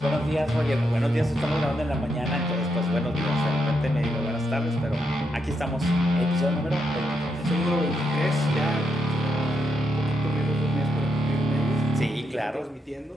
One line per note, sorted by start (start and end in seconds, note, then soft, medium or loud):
0.00 0.14 D2 loud
0.17 0.30 D2 medium
0.31 0.47 D2 medium
0.48 1.20 A#2 loud
1.21 1.35 D2 medium
1.36 1.63 D2 loud
1.65 1.93 D2 medium
1.94 2.09 D2 medium
2.10 2.25 D2 medium
2.25 2.98 F2 loud
3.00 3.13 D2 medium
3.15 3.70 D2 loud
3.72 3.87 D2 medium
3.88 4.03 D2 medium
4.04 4.76 A#2 loud
4.78 4.92 D2 medium
4.93 5.20 D2 loud
5.21 5.50 D2 medium
5.51 5.66 D2 medium
5.67 5.81 D2 medium
5.82 6.54 F2 medium
6.56 6.70 D2 medium
6.71 7.27 D2 loud
7.28 7.44 D2 medium
7.44 7.87 F2 medium
7.89 8.47 D2 loud
8.48 11.98 D2 medium
8.48 12.00 A2 loud
8.52 12.02 D3 loud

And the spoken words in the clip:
Buenos días, Roger. Buenos días, estamos grabando en la mañana, entonces pues buenos días. De repente me digo buenas tardes, pero aquí estamos, episodio número 23. Es el número 23, ya eh, un poquito menos de un mes para cumplir un año. Sí, claro. Transmitiendo.